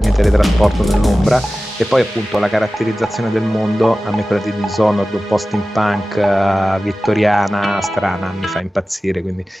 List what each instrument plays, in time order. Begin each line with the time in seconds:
0.04 wobble bass G#1, closed hi-hat
0.24 kick, open hi-hat
0.34 wobble bass A#1
0.44 snare, clap, closed hi-hat
0.64 kick, closed hi-hat, low woodblock
0.74 snare
0.84 wobble bass F#1, closed hi-hat
0.87 closed hi-hat
0.91 closed hi-hat, low woodblock
1.04 wobble bass B1, open hi-hat, high tom
1.14 mid tom
1.24 supersaw synth G#3 G#4 B4 D#5, crash, downlifter
1.44 low woodblock
1.54 low woodblock
2.34 low woodblock
2.74 low woodblock
3.04 low woodblock
3.14 low woodblock
3.84 low woodblock
4.14 low woodblock
4.64 low woodblock
4.74 low woodblock
5.54 low woodblock
5.94 low woodblock
6.24 low woodblock
6.34 low woodblock
7.04 low woodblock
7.34 low woodblock
7.64 supersaw synth E3 E4 G#4 B4, clean electric guitar E4
7.84 low woodblock
7.94 low woodblock
8.44 clean electric guitar E4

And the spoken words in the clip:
mi teletrasporto nell'ombra e poi appunto la caratterizzazione del mondo, a me quella di Dishonored un po' steampunk, uh, vittoriana, strana, mi fa impazzire, quindi